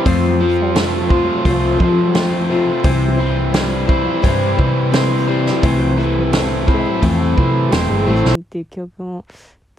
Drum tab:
HH |o---o---o---o---|o---o---o---o---|o---o---o---o---|
SD |----o-------o---|----o-------o--o|----o-------o--o|
BD |o-----o-o-o-----|o-----o-o-o-----|o-----o-o-o-----|